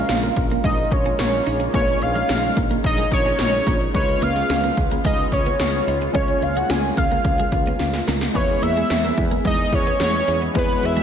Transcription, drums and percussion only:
0.09 snare, closed hi-hat, tambourine, shaker
0.23 closed hi-hat, shaker
0.36 kick, closed hi-hat, shaker
0.50 closed hi-hat, shaker
0.64 kick, closed hi-hat, shaker
0.77 closed hi-hat, shaker
0.92 kick, closed hi-hat, shaker
1.05 closed hi-hat, shaker
1.19 snare, closed hi-hat, tambourine, shaker
1.33 closed hi-hat, shaker
1.47 open hi-hat
1.61 closed hi-hat, shaker
1.74 kick, closed hi-hat, shaker
1.88 closed hi-hat, shaker
2.02 closed hi-hat
2.16 closed hi-hat, shaker
2.29 snare, closed hi-hat, tambourine, shaker
2.43 closed hi-hat, shaker
2.57 kick, closed hi-hat, shaker
2.71 closed hi-hat, shaker
2.84 kick, closed hi-hat, shaker
2.98 closed hi-hat, shaker
3.12 kick, closed hi-hat, shaker
3.25 closed hi-hat, shaker
3.39 snare, closed hi-hat, tambourine, shaker
3.53 closed hi-hat, shaker
3.67 kick, open hi-hat
3.81 closed hi-hat, shaker
3.95 kick, closed hi-hat, shaker
4.09 closed hi-hat, shaker
4.22 closed hi-hat
4.36 closed hi-hat, shaker
4.50 snare, closed hi-hat, tambourine, shaker
4.63 closed hi-hat, shaker
4.77 kick, closed hi-hat, shaker
4.91 closed hi-hat, shaker
5.04 kick, closed hi-hat, shaker
5.18 closed hi-hat, shaker
5.32 kick, closed hi-hat, shaker
5.46 closed hi-hat, shaker
5.59 snare, closed hi-hat, tambourine, shaker
5.74 closed hi-hat, shaker
5.88 open hi-hat
6.00 closed hi-hat, shaker
6.14 kick, closed hi-hat, shaker
6.28 closed hi-hat, shaker
6.42 closed hi-hat
6.56 closed hi-hat, shaker
6.70 snare, closed hi-hat, tambourine, shaker
6.84 closed hi-hat, shaker
6.97 kick, closed hi-hat, shaker
7.11 closed hi-hat, shaker
7.24 kick, closed hi-hat, shaker
7.38 closed hi-hat, shaker
7.52 kick, closed hi-hat, shaker
7.66 closed hi-hat, shaker
7.79 snare, closed hi-hat, shaker
7.94 snare, closed hi-hat, shaker
8.08 snare, open hi-hat
8.21 snare, closed hi-hat, shaker
8.35 kick, crash, shaker
8.49 closed hi-hat, shaker
8.63 closed hi-hat
8.77 closed hi-hat, shaker
8.90 snare, closed hi-hat, tambourine, shaker
9.04 closed hi-hat, shaker
9.17 kick, closed hi-hat, shaker
9.31 closed hi-hat, shaker
9.45 kick, closed hi-hat, shaker
9.59 closed hi-hat, shaker
9.73 kick, closed hi-hat, shaker
9.86 closed hi-hat, shaker
10.00 snare, closed hi-hat, tambourine, shaker
10.14 closed hi-hat, shaker
10.28 open hi-hat
10.42 closed hi-hat, shaker
10.55 kick, closed hi-hat, shaker
10.69 closed hi-hat, shaker
10.83 closed hi-hat
10.97 closed hi-hat, shaker

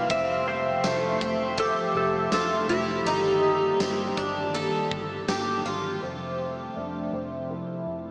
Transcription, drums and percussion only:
0.10 kick, ride
0.84 snare, ride, tambourine
1.21 kick
1.58 kick, ride
2.32 snare, ride, tambourine
3.06 ride
3.80 snare, ride, tambourine
4.17 kick
4.55 ride
4.91 kick
5.28 snare, ride, tambourine

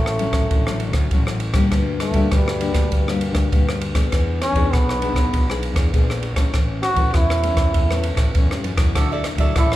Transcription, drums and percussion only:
0.06 cross-stick
0.19 ride
0.33 kick, cross-stick, ride
0.51 kick, ride
0.67 cross-stick
0.80 ride
0.93 kick, cross-stick, ride
1.11 kick, ride
1.27 cross-stick
1.40 ride
1.54 kick, cross-stick, ride
1.71 kick, cross-stick, ride
2.00 cross-stick, ride
2.14 kick, ride
2.32 kick, cross-stick, ride
2.48 cross-stick
2.61 ride
2.74 kick, cross-stick, ride
2.92 kick, ride
3.08 cross-stick
3.21 ride
3.35 kick, cross-stick, ride
3.52 kick, ride
3.69 cross-stick
3.81 ride
3.95 kick, cross-stick, ride
4.12 kick, cross-stick, ride
4.42 cross-stick, ride
4.55 kick, ride
4.73 kick, cross-stick, ride
4.89 cross-stick
5.02 ride
5.16 kick, cross-stick, ride
5.33 kick, ride
5.50 cross-stick
5.63 ride
5.76 kick, cross-stick, ride
5.94 kick, ride
6.10 cross-stick
6.23 ride
6.36 kick, cross-stick, ride
6.54 kick, cross-stick, ride
6.83 cross-stick, ride
6.96 kick, ride
7.14 kick, cross-stick, ride
7.30 cross-stick
7.43 ride
7.57 kick, cross-stick, ride
7.74 kick, ride
7.91 cross-stick
8.03 ride
8.17 kick, cross-stick, ride
8.35 kick, ride
8.51 cross-stick
8.64 ride
8.78 kick, cross-stick, ride
8.95 kick, cross-stick, ride
9.24 cross-stick, ride
9.38 kick, ride
9.56 kick, cross-stick, ride
9.72 cross-stick

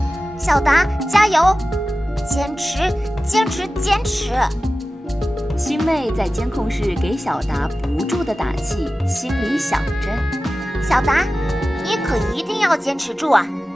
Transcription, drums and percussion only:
0.14 shaker
0.43 shaker
0.56 kick, shaker
0.72 shaker
0.84 cajon bass
1.01 shaker
1.14 kick, snare, shaker
1.30 cajon slap, shaker
1.59 shaker
1.72 kick, shaker
1.89 shaker
2.16 cajon bass, cajon slap, shaker
2.31 kick, shaker
2.47 shaker
2.76 shaker
2.89 kick, shaker
3.05 shaker
3.17 cajon bass
3.35 shaker
3.47 kick, snare, shaker
3.63 shaker
3.76 cajon slap
3.92 cajon slap, shaker
4.05 kick, shaker
4.22 shaker
4.34 cajon slap
4.51 shaker
4.64 kick, shaker
4.80 shaker
5.09 shaker
5.22 kick, shaker
5.38 shaker
5.50 cajon bass
5.67 shaker
5.80 kick, snare, shaker
5.95 cajon slap, shaker
6.25 shaker
6.38 kick, shaker
6.55 shaker
6.82 cajon bass, cajon slap, shaker
6.96 kick, shaker
7.13 shaker
7.25 cajon slap
7.42 shaker
7.55 kick, shaker
7.71 shaker
7.84 cajon bass
8.00 shaker
8.13 kick, snare, shaker
8.29 shaker
8.42 cajon slap
8.58 cajon bass, cajon slap, shaker
8.71 kick, shaker
8.87 shaker
9.00 cajon slap
9.16 shaker
9.29 kick, shaker
9.45 shaker
9.74 shaker
9.88 kick, shaker
10.04 shaker
10.17 cajon bass
10.33 shaker
10.45 kick, snare, shaker
10.62 cajon slap, shaker
10.91 shaker
11.04 kick, shaker
11.20 shaker
11.49 cajon bass, cajon slap, shaker
11.63 kick, shaker
11.79 shaker
12.08 shaker
12.21 kick, shaker

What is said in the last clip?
小达，加油！坚持，坚持，坚持！星妹在监控室给小达不住的打气，心里想着：小达。你可一定要坚持住啊！